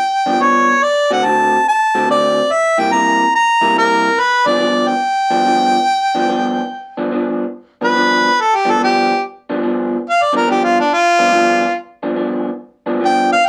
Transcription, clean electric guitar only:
0.26 0.38 G2 medium
0.26 0.39 F3 medium
0.26 0.39 B3 medium
0.26 0.40 D4 medium
0.39 0.72 G2 medium
0.39 0.72 F3 medium
0.39 0.72 B3 medium
0.39 0.73 D4 medium
1.11 1.23 D3 medium
1.11 1.23 A3 medium
1.11 1.23 C4 medium
1.11 1.24 F#4 medium
1.24 1.56 D3 medium
1.24 1.57 A3 medium
1.24 1.57 C4 medium
1.24 1.57 F#4 medium
1.95 2.07 D3 medium
1.95 2.08 A3 medium
1.95 2.08 C4 medium
1.95 2.08 F#4 medium
2.08 2.41 D3 medium
2.08 2.41 A3 medium
2.08 2.41 C4 medium
2.08 2.41 F#4 medium
2.78 2.90 C3 medium
2.78 2.91 G3 medium
2.78 2.91 A#3 medium
2.78 2.92 E4 medium
2.92 3.24 C3 medium
2.92 3.24 G3 medium
2.92 3.24 A#3 medium
2.92 3.25 E4 medium
3.61 3.74 C3 medium
3.61 3.75 G3 medium
3.61 3.75 A#3 medium
3.61 3.75 E4 medium
3.75 4.08 C3 medium
3.75 4.08 G3 medium
3.75 4.08 A#3 medium
3.75 4.08 E4 medium
4.46 4.58 G2 medium
4.46 4.59 F3 medium
4.46 4.59 B3 medium
4.46 4.59 D4 medium
4.59 4.92 G2 medium
4.59 4.92 F3 medium
4.59 4.92 B3 medium
4.59 4.93 D4 medium
5.30 5.43 G2 medium
5.30 5.44 F3 medium
5.30 5.44 B3 medium
5.30 5.44 D4 medium
5.44 5.76 G2 medium
5.44 5.77 F3 medium
5.44 5.77 B3 medium
5.44 5.77 D4 medium
6.15 6.26 G2 medium
6.15 6.27 F3 medium
6.15 6.27 B3 medium
6.15 6.28 D4 medium
6.27 6.60 G2 medium
6.27 6.60 F3 medium
6.27 6.61 B3 medium
6.27 6.61 D4 medium
6.97 7.10 G2 medium
6.97 7.11 F3 medium
6.97 7.11 B3 medium
6.97 7.12 D4 medium
7.12 7.44 G2 medium
7.12 7.44 F3 medium
7.12 7.45 B3 medium
7.12 7.45 D4 medium
7.81 7.94 G2 medium
7.81 7.94 F3 medium
7.81 7.94 B3 medium
7.81 7.95 D4 medium
7.95 8.28 G2 medium
7.95 8.28 F3 medium
7.95 8.28 B3 medium
7.95 8.29 D4 medium
8.65 8.78 G2 medium
8.65 8.78 F3 medium
8.65 8.78 B3 medium
8.65 8.79 D4 medium
8.79 9.12 G2 medium
8.79 9.12 F3 medium
8.79 9.12 B3 medium
8.79 9.13 D4 medium
9.50 9.62 G2 medium
9.50 9.62 F3 medium
9.50 9.62 B3 medium
9.50 9.63 D4 medium
9.63 9.96 G2 medium
9.63 9.96 F3 medium
9.63 9.96 B3 medium
9.63 9.97 D4 medium
10.33 10.46 G2 medium
10.33 10.47 F3 medium
10.33 10.47 B3 medium
10.33 10.48 D4 medium
10.48 10.81 G2 medium
10.48 10.81 F3 medium
10.48 10.81 B3 medium
10.48 10.81 D4 medium
11.19 11.31 G2 medium
11.19 11.31 F3 medium
11.19 11.31 B3 medium
11.19 11.31 D4 medium
11.32 11.65 G2 medium
11.32 11.65 F3 medium
11.32 11.65 B3 medium
11.32 11.65 D4 medium
12.03 12.14 G2 medium
12.03 12.15 F3 medium
12.03 12.15 B3 medium
12.03 12.16 D4 medium
12.16 12.49 G2 medium
12.16 12.49 F3 medium
12.16 12.49 B3 medium
12.16 12.49 D4 medium
12.86 12.99 G2 medium
12.86 12.99 F3 medium
12.86 13.00 B3 medium
12.86 13.00 D4 medium
13.00 13.33 G2 medium
13.00 13.33 F3 medium
13.00 13.34 B3 medium
13.00 13.34 D4 medium

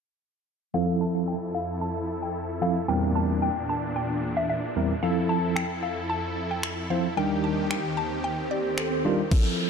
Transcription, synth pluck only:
0.74 0.96 F5 loud
1.01 1.22 A5 medium
1.28 1.49 G5 medium
1.55 1.66 F5 medium
1.81 1.93 A5 medium
2.22 2.32 G5 medium
2.62 2.73 F5 medium
2.88 3.10 G5 medium
3.15 3.37 A5 medium
3.42 3.64 G5 medium
3.69 3.81 A5 medium
3.96 4.07 G5 medium
4.37 4.47 E5 medium
4.49 4.88 E5 medium
5.03 5.24 F5 medium
5.29 5.51 A5 medium
5.56 5.77 G5 medium
5.83 5.94 F5 medium
6.10 6.21 A5 medium
6.51 6.61 G5 medium
6.90 7.02 F5 medium
7.17 7.39 G5 loud
7.44 7.65 A5 medium
7.71 7.92 G5 medium
7.97 8.09 A5 medium
8.24 8.46 G5 medium
8.51 8.62 D5 medium

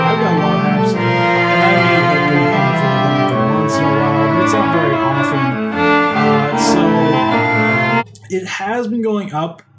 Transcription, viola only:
0.00 0.16 C4 medium
0.17 0.94 A3 medium
0.96 2.50 F3 loud
2.53 3.31 G3 medium
3.34 3.73 A3 medium
3.74 3.95 C#4 medium
3.93 4.12 D4 medium
4.12 4.32 E4 medium
4.33 4.54 D4 medium
4.53 4.74 C#4 medium
4.73 4.95 F4 medium
4.93 5.13 E4 medium
5.14 5.33 D4 medium
5.34 5.53 C#4 medium
5.54 5.73 A3 medium
5.74 6.10 D4 loud
6.13 6.52 A3 medium
6.53 6.74 A#3 medium
6.72 7.11 A3 medium
7.12 7.20 C4 medium
7.32 7.40 A#3 medium
7.52 7.90 A3 medium
7.90 8.04 A#3 loud

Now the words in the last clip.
I've got a lot of apps and I may open a handful of them every once in a while, but it's not very often. Uh, so it has been going up